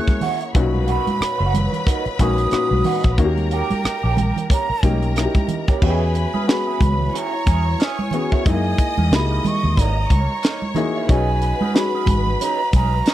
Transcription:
Already playing: A#3 C#4 E4 G#4 C#5 C#6 F#6
0.07 muted clean electric guitar stroke, kick, closed hi-hat, high conga
0.21 A#3 E4 F#4, open hi-hat, muted conga, low conga
0.41 muted clean electric guitar stroke, closed hi-hat
0.55 B1 A#2 C#4 D#4 F#4 B4 B5, kick, closed hi-hat
0.74 high conga
0.87 A#3 D#4 F#4 B5, closed hi-hat, muted conga
1.07 muted fingered electric bass stroke, closed hi-hat, high conga
1.19 C#5, muted clean electric guitar stroke, muted fingered electric bass stroke, cross-stick, closed hi-hat, muted conga
1.39 F#1 A#3 D#4 F#4
1.53 muted clean electric guitar stroke, closed hi-hat, high conga, low conga
1.72 muted clean electric guitar stroke, closed hi-hat, low conga
1.86 A#3 D#4 F#4, kick, closed hi-hat
2.05 muted clean electric guitar stroke, muted fingered electric bass stroke, closed hi-hat
2.19 A#1 A#3 C#4 D#4 F#4 G#4 D#6, kick, cross-stick, closed hi-hat, muted conga, high conga
2.38 muted clean electric guitar stroke, closed hi-hat
2.51 A#2 C#4 D#4 F#4, muted clean electric guitar stroke, muted fingered electric bass stroke, cross-stick, closed hi-hat, muted conga
2.71 B1, muted clean electric guitar stroke, high conga
2.84 A#3 D#4 F#4, open hi-hat, low conga
3.04 A#1, muted clean electric guitar stroke, kick, closed hi-hat
3.18 D#2 A#3 C#4 D#4 F#4 A#4 A#5, kick, closed hi-hat
3.25 G4
3.37 closed hi-hat, high conga
3.51 A#3 C#4 G4, closed hi-hat
3.55 G5
3.70 muted fingered electric bass stroke, closed hi-hat, high conga
3.84 muted clean electric guitar stroke, muted fingered electric bass stroke, cross-stick, closed hi-hat, muted conga
4.03 A#1 A#3 C#4 G4
4.17 muted clean electric guitar stroke, closed hi-hat, muted conga, high conga, low conga
4.36 muted clean electric guitar stroke, closed hi-hat, low conga
4.50 A#3 C#4 G4 A#4 A#5, kick, closed hi-hat, muted conga
4.69 muted clean electric guitar stroke, muted fingered electric bass stroke
4.83 B1 A#3 C#4 D#4 G4 A#4 D#5 G5, kick, closed hi-hat, muted conga, high conga
5.02 muted clean electric guitar stroke, closed hi-hat
5.16 A#3 C#4 D#4 E4, muted clean electric guitar stroke, cross-stick, closed hi-hat, muted conga
5.25 G4
5.35 muted clean electric guitar stroke, kick, closed hi-hat, high conga
5.48 closed hi-hat, muted conga, low conga
5.68 A#3 C#4 G4, kick, closed hi-hat
5.81 E2 B3 C#4 E4 F#4 G4 G#4 B4 G#5 B5, kick, crash, muted conga
5.90 G#4
6.14 E5, muted clean electric guitar stroke, closed hi-hat
6.34 C#4 E4 G#4, high conga
6.40 G#5
6.47 B3 C#4 F#4 G#4, muted clean electric guitar stroke, snare, closed hi-hat
6.51 B5
6.67 C#4 E4 G#4
6.81 C#2 C#5, muted clean electric guitar stroke, kick, closed hi-hat, muted conga, high conga, low conga
6.99 muted clean electric guitar stroke, low conga
7.07 E4
7.13 C#4 E4 G#4 C#5 C#6, closed hi-hat, muted conga
7.18 A#5
7.34 muted clean electric guitar stroke
7.46 E2 C#4 E4 G#4, kick, closed hi-hat, muted conga, high conga
7.66 muted clean electric guitar stroke
7.78 C#4 E4 G#4, snare, closed hi-hat, muted conga
7.84 G#5
7.99 high conga
8.11 B3 C#4 F#4 G#4, muted clean electric guitar stroke, closed hi-hat, muted conga, low conga
8.31 C#4 E4 A#4, kick
8.45 F#2 E3 G#3 A#3 D#4 E4 G#4 D#5 D#6, kick, closed hi-hat, muted conga
8.50 A#3 G#5
8.78 muted clean electric guitar stroke, kick, closed hi-hat
8.97 E2 E3 A#3 D#4, high conga
9.11 C#2 A#3 D#4 E4 G4 B5, snare, closed hi-hat, muted conga
9.20 G#4
9.30 E3 A#3 D#4
9.45 C#6, muted clean electric guitar stroke, closed hi-hat, muted conga, high conga, low conga
9.63 D#2, muted clean electric guitar stroke, low conga
9.77 G#1 E3 A#3 D#4 C#5 A#5, kick, closed hi-hat, muted conga
9.97 muted clean electric guitar stroke
10.10 C#2 E3 A#3 D#4 C#5 C#6, kick, closed hi-hat, muted conga, high conga
10.30 muted clean electric guitar stroke
10.43 E3 A#3 D#4, snare, closed hi-hat
10.62 high conga
10.75 A#3 D#4 E4 G#4, muted clean electric guitar stroke, closed hi-hat, muted conga, low conga
10.96 E3 A#3 E4
11.08 B1 C#4 D#4 F#4 G#4 B4 G#5 B5, kick, closed hi-hat
11.42 muted clean electric guitar stroke, closed hi-hat
11.54 F#5
11.61 C#4 D#4 G#4, high conga
11.74 C#4 D#4 F#4 G#4 B5, snare, closed hi-hat, muted conga
11.95 C#4 D#4 G#4
12.06 G#1, muted clean electric guitar stroke, kick, closed hi-hat, muted conga, high conga, low conga
12.25 muted clean electric guitar stroke, low conga
12.40 C#4 D#4 G#4 A#5, closed hi-hat, muted conga
12.60 muted clean electric guitar stroke
12.73 B1 C#4 D#4 G#4 A#5, kick, closed hi-hat, muted conga, high conga
12.94 muted clean electric guitar stroke
13.06 C#4 D#4 G#4 C#5 C#6, snare, closed hi-hat, muted conga

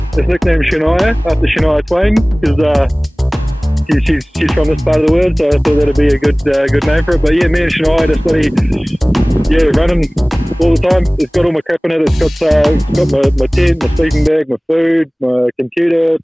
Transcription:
0.13 A#1, closed hi-hat
0.42 A1, kick, closed hi-hat
0.71 closed hi-hat
0.86 C2
1.00 A1, kick, snare, clap, closed hi-hat
1.29 A1, closed hi-hat
1.58 G1, kick, closed hi-hat
1.87 A1, closed hi-hat
2.02 A1
2.16 A1, kick, closed hi-hat, high tom
2.31 mid tom
2.46 D#2, closed hi-hat, mid tom
2.60 floor tom
2.75 D2, kick, closed hi-hat, shaker
2.89 shaker
3.04 closed hi-hat, shaker
3.19 C2, shaker
3.33 C2, kick, snare, clap, closed hi-hat, shaker
3.48 shaker
3.62 D2, closed hi-hat, shaker
3.77 shaker
3.91 kick, closed hi-hat, shaker
4.06 D2, shaker
4.21 closed hi-hat, shaker
4.35 E2, shaker
4.49 D2, kick, snare, clap, closed hi-hat, shaker
4.64 shaker
4.79 A#1, closed hi-hat, shaker
4.93 shaker
5.08 A1, kick, closed hi-hat, shaker
5.22 shaker
5.37 closed hi-hat, shaker
5.51 C2, shaker
5.66 A1, kick, snare, clap, closed hi-hat, shaker
5.80 shaker
5.95 A1, closed hi-hat, shaker
6.10 shaker
6.24 kick, closed hi-hat, shaker
6.39 G1, shaker
6.54 closed hi-hat, shaker
6.68 A1, shaker
6.83 A1, kick, snare, clap, closed hi-hat, shaker
6.97 shaker
7.12 F1, closed hi-hat, shaker
7.26 shaker
7.41 E1, kick, closed hi-hat, shaker
7.55 shaker
7.70 closed hi-hat, shaker
7.85 E1, shaker
7.99 E1, kick, snare, clap, closed hi-hat, shaker
8.13 shaker
8.28 G#1, closed hi-hat, shaker
8.43 shaker
8.58 kick, closed hi-hat, shaker
8.72 G#1, shaker
8.87 closed hi-hat, shaker
9.01 B1, shaker
9.16 G#1, kick, snare, clap, closed hi-hat, shaker
9.30 shaker
9.45 F1, closed hi-hat, shaker
9.59 shaker
9.74 E1, kick, closed hi-hat, shaker
9.88 shaker
10.03 closed hi-hat, shaker
10.18 B1, shaker
10.32 G#1, kick, snare, clap, closed hi-hat, shaker
10.47 shaker
10.61 G#1, closed hi-hat, shaker
10.76 shaker
10.91 kick, closed hi-hat, shaker
11.05 G1, shaker
11.20 closed hi-hat, shaker
11.34 G#1, shaker
12.07 D2, kick, closed hi-hat, crash, shaker
12.21 closed hi-hat, shaker
12.36 open hi-hat, shaker
12.51 D2, closed hi-hat, shaker
12.65 kick, snare, clap, closed hi-hat, shaker
12.80 closed hi-hat, shaker
12.94 D2, open hi-hat, shaker
13.09 closed hi-hat, shaker
13.23 kick, closed hi-hat, shaker
13.38 closed hi-hat, shaker
13.53 C2, open hi-hat, shaker
13.67 closed hi-hat, shaker
13.82 D2, kick, snare, clap, closed hi-hat, shaker
13.96 closed hi-hat, shaker
14.11 A#1, open hi-hat, shaker

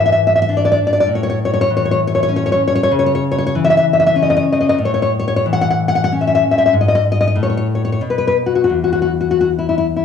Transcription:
Already playing: G#2 E3
0.06 E5
0.12 E5
0.27 E5
0.36 E5
0.42 E5
0.49 D4
0.57 D5
0.65 D5
0.72 D5
0.87 D5
0.93 D5
1.00 D5
1.07 A2
1.15 C#5
1.23 C#5
1.30 C#5
1.45 C#5
1.54 C#5
1.61 C#5
1.70 E3
1.77 C#5
1.85 C#5
1.91 C#5
2.07 C#5
2.15 C#5
2.23 C#5
2.29 C#4
2.36 C#5
2.46 C#5
2.52 C#5
2.68 C#5
2.75 C#5
2.83 C#5
2.92 C#3
2.99 C#5
3.06 C#5
3.15 C#5
3.32 C#5
3.38 C#5
3.47 C#5
3.55 E3
3.65 E5
3.70 E5
3.77 E5
3.93 E5
4.00 E5
4.07 E5
4.16 C#4
4.23 D#5
4.30 D#5
4.37 D#5
4.52 D#5
4.61 D#5
4.69 D#5
4.78 A2
4.85 C#5
4.94 C#5
5.02 C#5
5.19 C#5
5.28 C#5
5.36 C#5
5.46 E3
5.53 F#5
5.61 F#5
5.70 F#5
5.88 F#5
5.95 F#5
6.04 F#5
6.12 C#4
6.21 E5
6.27 E5
6.35 E5
6.51 E5
6.58 E5
6.66 E5
6.73 G#2
6.81 D#5
6.88 D#5
6.95 D#5
7.12 D#5
7.21 D#5
7.27 D#5
7.35 A2
7.43 C#5
7.50 C#5
7.57 C#5
7.75 C#5
7.85 C#5
7.92 C#5
8.01 B2
8.10 B4
8.18 B4
8.28 B4
8.46 F#4
8.55 F#4
8.64 F#4
8.70 E2
8.84 F#4
8.93 F#4
9.02 F#4
9.21 F#4
9.31 F#4
9.41 F#4
9.59 E4
9.69 E4
9.78 E4
9.96 E4

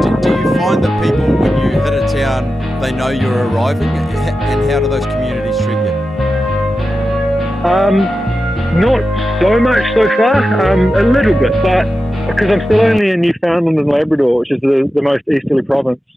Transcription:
Already playing: G#1 G#3 C4 D#4 C5
0.22 G#2 G#3 C4 D#4 C5
0.52 G#3 C4 D#4 C5
0.82 G#2 G#3 C4 D#4 G#4
1.13 C2 G#3 C4 D#4 A#4
1.42 G#1 G#2 G#3 C4 D#4 C5
1.71 G1 G#3 C4 D#4 C#5
2.00 G#1 D#3 G3 A#3 D#4
2.31 G3 A#3 D#4
2.60 D#3 G3 A#3 D#4
2.90 G3 A#3 D#4
3.19 G#2 D#3 G3 A#3 D#4
3.48 G2 G3 A#3 D#4
3.80 D#2 D#3 G3 A#3 D#4
4.09 G1 G3 A#3 D#4
4.14 G#4
4.39 G#1 G#2 G#3 C4 D#4
4.69 G#3 C4 D#4
4.99 G#2 G#3 C4 D#4 D#5
5.28 G#3 C4 D#4 C5
5.59 G#2 G#3 C4 D#4
5.87 D#2 G#3 C4 D#4
6.17 C2 G#2 G#3 C4 D#4 C5
6.48 G1 G#3 C4 D#4
6.77 G#1 G#2 F3 A#3 C#4 C#5
7.08 F3 A#3 C#4
7.38 G#2 F3 A#3 C#4
7.67 F3 A#3 C#4 D#5
7.97 G#2 F3 A#3 C#4 F5
8.26 A#1 F3 A#3 C#4
8.55 F1 G#2 F3 A#3 C#4
8.86 G#1 G#3 C4 D#4 C5
9.16 G#2 G#3 C4 D#4
9.45 G#3 C4 D#4
9.73 G#2 G#3 C4 D#4 C5
10.04 G#3 C4 D#4 C5
10.33 G#2 G#3 C4 D#4 G#4
10.64 C2 G#3 C4 D#4 A#4
10.93 G#1 G#2 G#3 C4 D#4 C5
11.23 G1 G#3 C4 D#4 C#5
11.52 G#1 D#3 G3 A#3 D#4
11.82 G3 A#3 D#4
12.13 D#3 G3 A#3 D#4
12.41 G3 A#3 D#4
12.71 G#2 D#3 G3 A#3 D#4

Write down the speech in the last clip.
Do, do you find that people, when you hit a town, they know you're arriving, and how do those communities treat you? Um, not so much so far, um, a little bit, but because I'm still only in Newfoundland and Labrador, which is the, the most easterly province.